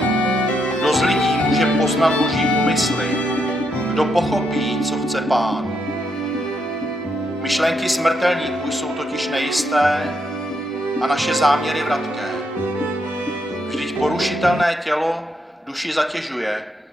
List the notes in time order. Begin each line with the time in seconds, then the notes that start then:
0.01 C2 A3 F#4 D5 F#5
0.13 E4
0.25 G3 C5
0.37 E4
0.48 C4 G4 C5 E5
0.60 E4
0.71 C5 A5
0.82 E4
0.93 C2 B3 E4 G4 G5
1.05 E4
1.17 A4
1.28 E4
1.39 D2 A3 D4 A4 F#5
1.51 D4
1.63 A4 D5
1.74 D4
1.85 B3 E4 A4 E5
1.97 D4
2.08 A4 A5
2.20 D4
2.31 C2 A3 D4 A4 F#5
2.44 D4
2.55 A4
2.66 D4
2.77 B1 B3 D4 G4 E5
2.90 D4
3.01 B4
3.12 D4
3.25 G4
3.37 D4
3.48 B4 D5
3.60 D4
3.71 C2 A3 E4 G4 C5
3.85 E4
3.95 A4 B4
4.08 E4
4.19 D2 A3 D4 F#4 A4
4.32 D4
4.45 A4
4.56 D4
4.68 F#4
4.80 D4
4.91 A4
5.03 D4
5.15 F#4
5.27 D4
5.39 A3
5.52 D4
5.63 G2 B3 E4 B4 D5
5.87 B3 D4 G4
6.11 D4
6.34 B3 D4 G4
6.58 E4
6.81 B3 D4 G4
7.04 G2 C4 D4 C5 E5
7.27 C4 E4 G4
7.50 C4 D5
7.73 C4 E4 G4
7.97 E4 C5
8.20 C4 E4 G4
8.43 F#2 F#4 A4
8.66 C4 D4 A4
8.88 E4 B4
9.12 C4 D4 A4
9.34 F#4 A4 D5
9.58 C4 D4 A4
9.80 G2 B3 E4 B4
10.04 B3 D4 G4
10.26 D4 D5
10.50 B3 D4 G4
10.73 G4 B4
10.96 B3 D4 G4
11.18 A2 C4 A4 C5
11.42 C4 F#4
11.52 A4
11.64 B3 C5 D5
11.87 A3 C4 F#4
12.10 D4 A4 C5
12.32 C4 F#4
12.55 G2 B3 G4 B4
12.78 B3 D4 G4 A4
13.02 B4 D5 E5
13.27 B3 D4 G4
13.49 F#2 A3 D5
13.72 A3 D4 A4
13.95 E2 G3 G4 C5 E5
14.19 G3 C4 F#4 C5
14.43 D2 G3 E4 B4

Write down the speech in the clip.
Kdo z lidí může poznat boží úmysly? Kdo pochopí, co chce pán? Myšlenky smrtelníků jsou totiž nejisté a naše záměry vratké. Vždyť porušitelné tělo duši zatěžuje